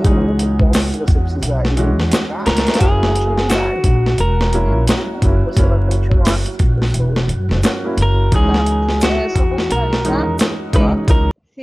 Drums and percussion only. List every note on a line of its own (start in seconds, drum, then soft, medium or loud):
0.04 kick loud
0.04 closed hi-hat medium
0.39 closed hi-hat medium
0.60 kick medium
0.73 snare loud
0.73 open hi-hat medium
0.73 shaker medium
0.94 closed hi-hat soft
1.08 kick medium
1.08 closed hi-hat medium
1.43 closed hi-hat medium
1.65 snare soft
1.77 closed hi-hat medium
2.00 snare soft
2.12 snare loud
2.12 closed hi-hat medium
2.12 shaker medium
2.46 snare medium
2.46 closed hi-hat medium
2.57 snare medium
2.57 closed hi-hat medium
2.67 snare medium
2.67 closed hi-hat medium
2.74 snare medium
2.74 closed hi-hat medium
2.80 kick loud
2.80 closed hi-hat medium
3.03 snare medium
3.15 closed hi-hat medium
3.38 snare soft
3.50 snare loud
3.50 closed hi-hat medium
3.50 shaker medium
3.84 kick medium
3.84 closed hi-hat medium
4.06 snare soft
4.18 closed hi-hat medium
4.41 snare medium
4.53 closed hi-hat medium
4.87 snare loud
4.87 closed hi-hat medium
4.87 shaker medium
5.22 kick medium
5.22 closed hi-hat medium
5.57 kick loud
5.57 closed hi-hat medium
5.91 closed hi-hat medium
6.12 kick medium
6.25 snare loud
6.25 open hi-hat medium
6.25 shaker medium
6.46 closed hi-hat soft
6.59 kick medium
6.59 closed hi-hat medium
6.82 snare soft
6.94 closed hi-hat medium
7.16 snare medium
7.29 closed hi-hat medium
7.51 snare soft
7.63 snare loud
7.63 closed hi-hat medium
7.63 shaker medium
7.98 closed hi-hat medium
8.32 kick loud
8.32 closed hi-hat medium
8.54 snare soft
8.66 closed hi-hat medium
8.89 snare soft
9.01 snare loud
9.01 closed hi-hat medium
9.01 shaker medium
9.36 kick medium
9.36 closed hi-hat medium
9.58 snare soft
9.71 closed hi-hat medium
9.93 snare medium
10.05 closed hi-hat medium
10.39 snare loud
10.39 closed hi-hat medium
10.39 shaker medium
10.73 kick medium
10.73 closed hi-hat medium
11.08 kick loud
11.08 closed hi-hat medium